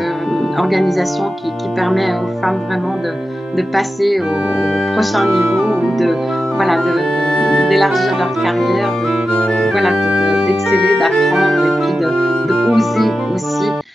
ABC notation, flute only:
X:1
M:3/4
L:1/8
Q:1/4=130
K:Cmix
V:1 name="Flute"
a3 g f2 | f2 e2 d2 | d2 c3 z | g'4 e'2 |
d' b c' e' d' f' | a'4 ^f' d' | e' c' d' e' f' a' | g'4 b'2 |
a' g' f' e' f'2 | f' d' e' c' d'2 |]